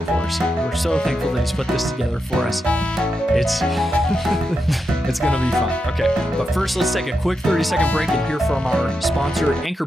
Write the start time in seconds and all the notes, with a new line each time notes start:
0.08 E2 E4 G#5, bombo low, bombo rim, cowbell, long guiro
0.24 high conga
0.40 B3 E4 G#4 F#5, bombo rim, cowbell, high conga, short guiro
0.57 B3 E5, bombo rim, short guiro
0.72 E2, bombo low, bombo rim, cowbell, high conga, long guiro
0.89 G#3 C#5, high conga
1.04 B1 B3 E4 G#4, bombo rim, cowbell, high conga, short guiro
1.21 F#3 B4, bombo rim, short guiro
1.37 B1, bombo low, bombo rim, cowbell, long guiro
1.53 high conga
1.68 B3 D#4 F#4, bombo rim, cowbell, high conga, short guiro
1.85 bombo rim, low conga, short guiro
2.01 B1, bombo low, bombo rim, cowbell, high conga, long guiro
2.17 high conga
2.32 F#2 B3 D#4 F#4, bombo rim, cowbell, high conga, low conga, short guiro
2.49 bombo rim, high conga, short guiro
2.65 A1 E4 G#5, bombo low, bombo rim, cowbell, long guiro
2.81 high conga
2.96 C#4 E4 A4 F#5, bombo rim, cowbell, high conga, short guiro
3.13 bombo rim, short guiro
3.19 A3 C#5
3.28 A1 A3 C#5, bombo low, bombo rim, cowbell, high conga, long guiro
3.45 B3 E5, high conga
3.60 E2 C#4 E4 G#4 F#5, bombo rim, cowbell, high conga, low timbale, short guiro
3.76 E4 G#5, bombo rim, high conga, short guiro
3.92 E1 E4 G#5, bombo low, bombo rim, cowbell, long guiro
4.04 C#4 F#5
4.09 high conga
4.15 B3 E5
4.24 B3 E4 G#4 G#5, bombo rim, cowbell, high conga, short guiro
4.41 bombo rim, low conga, short guiro
4.56 E1, bombo low, bombo rim, cowbell, high conga, long guiro
4.73 high conga
4.88 B1 B3 E4 B4, bombo low, bombo rim, cowbell, high conga, low conga, short guiro
5.05 bombo rim, high conga, short guiro
5.20 E1 E4 G#5, bombo low, bombo rim, cowbell, long guiro
5.52 B3 E4 F#4 F#5, bombo rim, cowbell, high conga, short guiro
5.68 B3 E5, bombo rim, short guiro
5.84 E1, bombo low, bombo rim, cowbell, high conga, long guiro
6.01 G#3 C#5, high conga
6.16 A1 B3 E4 G#4, bombo rim, cowbell, high conga, low timbale, short guiro
6.32 F#3 B4, bombo rim, high conga, short guiro
6.48 B1, bombo low, bombo rim, cowbell, long guiro
6.80 B3 D#4 F#4, bombo rim, cowbell, high conga, short guiro
6.96 bombo rim, short guiro
7.12 B1, bombo low, bombo rim, cowbell, high conga, long guiro
7.29 high conga
7.44 F#2 B3 D#4 A4, bombo rim, cowbell, high conga, low conga, short guiro
7.60 bombo rim, high conga, short guiro
7.70 F#4 A5
7.76 A1 E4 G#5, bombo low, bombo rim, cowbell, long guiro
7.92 high conga
8.07 C#4 E4 A4 F#5, bombo rim, cowbell, high conga, short guiro
8.25 bombo rim, short guiro
8.40 A1 A3 E5, bombo low, bombo rim, cowbell, high conga, long guiro
8.57 high conga
8.71 E2 A3 C#4 E4 A4 C#5, bombo rim, cowbell, high conga, short guiro
8.88 bombo rim, high conga, short guiro
9.03 E1 B3 E5, bombo low, bombo rim, cowbell, high timbale, long guiro
9.15 high timbale
9.25 high timbale
9.35 B3 E4 G#4, bombo rim, cowbell, high conga, short guiro
9.46 high timbale
9.52 bombo rim, short guiro
9.57 low timbale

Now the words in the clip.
course, and we're so thankful that he's put this together for us. It's it's going to be fun. Okay, but first let's take a quick 30 second break and hear from our sponsor, Anchor